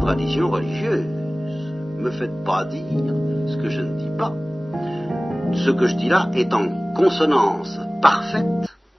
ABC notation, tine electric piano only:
X:1
M:4/4
L:1/16
Q:"Swing 16ths" 1/4=83
K:Bbdor
V:1 name="Tine electric piano"
z16 | z8 z2 a2 g f e2 | z16 |]
V:2 name="Tine electric piano"
[E,B,CDA]16 | [E,B,CDA]12- [E,B,CDA]2 [F,A,B,EG]2- | [F,A,B,EG]12- [F,A,B,EG]2 [F,A,B,EB]2 |]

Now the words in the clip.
traditions religieuses. Me faites pas dire ce que je ne dis pas. Ce que je dis là est en consonance parfaite,